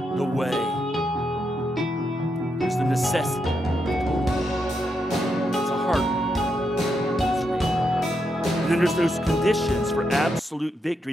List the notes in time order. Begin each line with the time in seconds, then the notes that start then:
Already playing: F#2 C#3 F#3 C#4 F#4
0.11 F#3
0.32 C#3
0.52 F#3 G#4
0.74 C#3
0.94 E2 G#4
1.15 B2
1.36 G#3
1.57 B2
1.77 E3 E4
1.99 B2
2.20 E3
2.40 B2
2.61 F#2 F#4, high tom
2.81 C#3
3.02 C#4 G#4, mid tom
3.23 C#3
3.43 A#3 A#4, mid tom
3.64 C#3, mid tom
3.85 A#3 F#4, floor tom
4.06 C#3, floor tom
4.26 F#1 F#2 A#2 F#3 C#4 F#4, kick, crash
4.69 closed hi-hat
5.10 F#3 A#3 C#4, snare, closed hi-hat
5.53 G#4, closed hi-hat
5.93 F#3 A#3 C#4 A#4, kick, closed hi-hat
6.35 G#4, kick, closed hi-hat
6.77 snare, closed hi-hat
7.19 F#4, kick, closed hi-hat
7.60 E1 E2 B2 G#3 E4 F#4 G#4, kick, closed hi-hat
8.02 E4, closed hi-hat
8.43 E3 G#3 B3, snare, closed hi-hat
8.85 E4, closed hi-hat
9.27 E3 G#3 B3 G#4, kick, closed hi-hat
9.68 kick, closed hi-hat
10.11 snare, closed hi-hat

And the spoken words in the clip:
the way. There's the necessity of total war. It's a hard one, but it's real. And then there's those conditions for absolute victory.